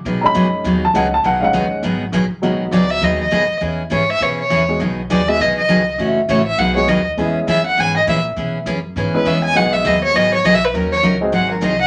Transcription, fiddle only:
X:1
M:4/4
L:1/8
Q:"Swing" 1/4=202
K:B
V:1 name="Fiddle"
z8 | z8 | z2 =d e ^d d3 | z2 c e c c3 |
z2 =d e ^d d3 | z2 c e f c d z | z2 e f g d e z | z4 z B e g |
f e d c d c (3d e B | A c z2 f A d f |]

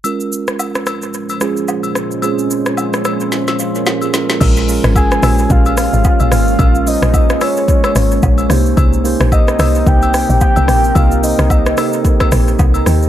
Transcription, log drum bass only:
X:1
M:4/4
L:1/16
Q:"Swing 16ths" 1/4=110
K:Bbdor
V:1 name="Log drum bass" clef=bass
z16 | z16 | B,,,3 A,,,3 B,,,2 B,,,3 A,,, z B,,, A,,,2 | B,,,3 B,,,3 z4 A,,,2 B,,,2 C,,2 |
C,,3 B,,,3 C,,2 C,,3 B,,, z C,, B,,,2 | C,,3 C,,3 z4 B,,,2 C,,2 E,,2 |]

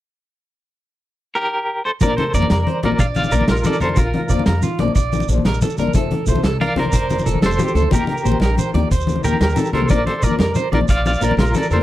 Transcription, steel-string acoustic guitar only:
X:1
M:12/8
L:1/8
Q:3/8=122
K:Bb
V:1 name="Steel-string acoustic guitar"
z12 | [F,B,DF] z [F,B,DF] z2 [F,B,F] z2 [B,DF] z2 [F,DF] | z2 [F,B,DF] z2 [F,B,DF] z2 [F,B,DF] z2 [B,DF] | [A,CF] z [A,CF] z2 [CF] z2 [CF] z2 [A,F] |
[E,B,EG] z [E,B,EG] z2 [E,B,EG] z2 [E,B,EG] z2 [E,B,EG] | [F,B,DF] z [F,B,DF] z2 [F,B,DF] z2 [F,B,DF] z2 [F,B,DF] |]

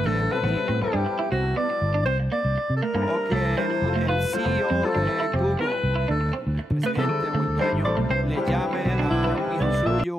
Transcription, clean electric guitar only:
X:1
M:4/4
L:1/16
Q:1/4=119
K:Clyd
V:1 name="Clean electric guitar"
A, z2 B, z C z D z E C z B, z2 D | C z _B, z3 A, B, z2 A, z G, z2 A, | =F z2 B, z C z D z E C z B, z2 E | D z C z3 A, B, z2 A, z G, z2 A, |
C z2 B, z C z D z E C z B, z2 D |]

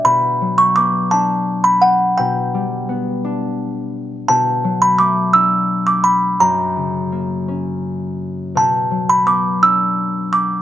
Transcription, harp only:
X:1
M:6/8
L:1/8
Q:3/8=57
K:Bm
V:1 name="Harp" clef=bass
B,, F, B, D3 | B,, G, B, D3 | B,, F, A, D3 | F,, C, ^A, C3 |
B,, F, B, D3 |]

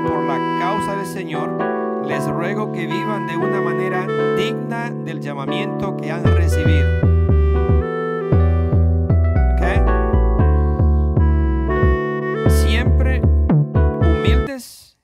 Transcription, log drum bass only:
X:1
M:4/4
L:1/16
Q:"Swing 16ths" 1/4=116
K:Dmix
V:1 name="Log drum bass" clef=bass
z16 | z16 | z16 | E,,3 E,,3 E,,2 D,,3 D,, z4 |
E,,3 E,,3 E,,2 B,,,3 A,,,3 A,,,2 | D,,3 D,,3 D,,2 C,,3 C,, z4 | D,,3 D,,3 D,,2 D, z D,, z D,, z C,, z |]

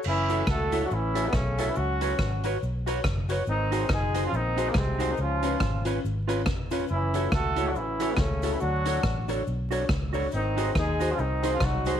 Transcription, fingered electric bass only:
X:1
M:4/4
L:1/8
Q:"Swing" 1/4=140
K:F#m
V:1 name="Fingered electric bass" clef=bass
F,,,2 C,,2 A,,,2 B,,,2 | C,,2 G,,,2 B,,,2 F,,,2 | G,,,2 F,,,2 ^A,,,2 ^B,,,2 | C,,2 G,,,2 G,,,2 ^E,,,2 |
F,,,2 C,,2 A,,,2 C,,2 | D,,2 A,,,2 B,,,2 C,,2 | G,,,2 ^D,,2 ^B,,,2 B,,,2 |]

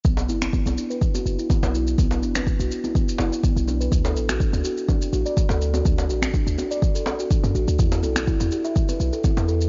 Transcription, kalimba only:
X:1
M:4/4
L:1/16
Q:"Swing 16ths" 1/4=124
K:Bm
V:1 name="Kalimba"
B, z E z B, z D B z F z E B, z E z | B, z D B z F z E B, z E z B, z D B | z A z F D z F z D z F d z A z F | D z F z D z F d z A z F D z F z |
E z A z E z G e z B z A E z A z |]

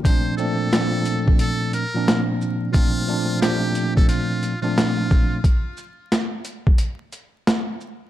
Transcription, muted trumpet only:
X:1
M:4/4
L:1/16
Q:"Swing 16ths" 1/4=89
K:Bb
V:1 name="Muted trumpet"
c2 A6 A2 B3 z3 | F4 G3 A F3 F4- F | z16 |]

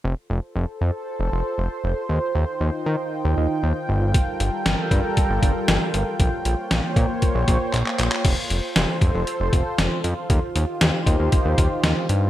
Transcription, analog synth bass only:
X:1
M:4/4
L:1/16
Q:1/4=117
K:Fmix
V:1 name="Analog synth bass" clef=bass
F,,, z F,,, z F,,, z F,, z2 F,,, F,,, z F,,, z F,,, z | E,, z E,, z E,, z E, z2 E,, E,, z E,, z G,,,2- | G,,, z G,,, z G,,, z G,, z2 G,,, G,,, z G,,, z G,,, z | B,,, z B,,, z B,,, z B,, z2 B,,, B,,, z B,,, z B,,, z |
F,,, z F,,, z F,,, z F,,, F,,, z F,,, F,,, z F,,, z F,, z | E,, z E,, z E,, z E,, E,, z E,, E,, z E,, z G,,2 |]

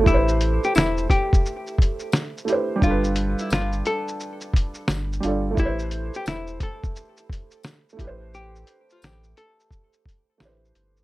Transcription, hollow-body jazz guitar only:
X:1
M:4/4
L:1/16
Q:"Swing 16ths" 1/4=87
K:Am
V:1 name="Hollow-body jazz guitar"
E3 G E2 G8- G2 | F3 E F2 A8- A2 | E3 G E2 A8- A2 | G3 F G2 A8- A2 |]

